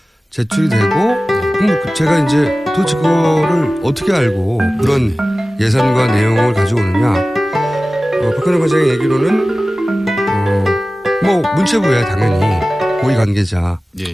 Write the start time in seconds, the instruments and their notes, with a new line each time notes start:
0.51 balafon G3
0.71 kora B4, balafon E5
0.81 kora G4
0.91 kora A4
1.09 balafon B4
1.29 kora G4
1.42 kora G4
1.54 kora G4
1.67 kora G4, balafon B4
1.87 kora E4, balafon E5
2.06 kora D4
2.27 balafon D4
2.46 kora E4, balafon C#5
2.66 kora F#4
2.85 balafon D3
3.04 kora D4, balafon B4
3.24 kora C#4
3.37 kora E4
3.43 kora D4, balafon F#4
3.63 balafon E4
4.01 balafon F#4
4.21 balafon B4
4.60 balafon A3
4.79 balafon G4
5.19 balafon G3
5.38 balafon E5
5.78 kora D4, balafon B4
5.98 kora E4, balafon A4
6.09 kora F#4
6.18 kora E4
6.36 kora D4, balafon B4
6.56 kora G4, balafon E5
6.77 kora E4
6.94 balafon D4
7.14 kora F#4, balafon C#5
7.35 kora G4
7.53 balafon D3 E5, kora A4
7.63 balafon D5
7.73 balafon C#5
7.83 balafon D5
7.93 balafon C#5
8.02 balafon B4
8.12 balafon F#4 C#5
8.22 balafon B4
8.32 balafon A4
8.42 balafon G4
8.52 balafon F#4
8.61 balafon E4
8.71 balafon F#4
8.81 balafon G4
8.90 balafon A4
9.00 balafon E4
9.10 balafon F#4
9.20 balafon G4
9.29 balafon A3 F#4
9.39 balafon G4
9.49 balafon A4
9.58 balafon G4
9.68 balafon A4
9.78 balafon E4
9.88 balafon G3
10.07 kora B4, balafon E5
10.17 kora G4
10.27 kora A4
10.46 balafon B4
10.66 kora G4, balafon A4
11.05 kora G4, balafon B4
11.24 kora E4, balafon E5
11.44 kora D4
11.63 balafon D4
11.82 kora G4, balafon C#5
12.02 kora F#4
12.21 balafon D3 F#5
12.31 balafon D5
12.41 kora A4, balafon E5
12.51 balafon F#5
12.61 kora A4, balafon E5
12.70 balafon D5
12.80 balafon F#4 C#5, kora F#4
12.89 balafon D5
12.99 balafon E5
13.09 balafon D5
13.18 balafon C#5